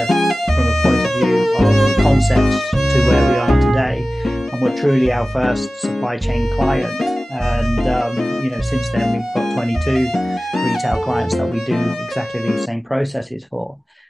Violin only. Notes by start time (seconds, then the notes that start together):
Already playing: F5
0.11 G#5
0.30 F5
0.49 D#5
1.05 C#5
1.23 A#4
1.62 C#5
1.99 F5
2.37 D#5
2.75 C#5
3.86 A#4
4.26 C#5
4.48 D#5
4.68 F5
4.88 C#5
5.06 D#5
5.38 D#5
5.46 C#5
6.24 A#4
6.62 C#5
6.83 D#5
7.01 F5
7.06 F#5
7.16 F5
7.40 D#5
7.62 D#5
7.80 F5
8.01 C#5
8.20 D#5
8.51 D#5
8.60 C#5
8.98 F5
9.18 F#5
9.36 G#5
9.57 F5
9.75 D#5
9.96 F5
10.15 F#5
10.37 G#5
10.56 A#5
10.76 F#5
10.94 A4
11.32 C5
11.54 C#5
11.72 D#5
12.11 C#5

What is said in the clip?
a from a point of view of from concept to where we are today, and we're truly our first supply chain client. And um, you know, since then we've got 22 retail clients that we do exactly these same processes for.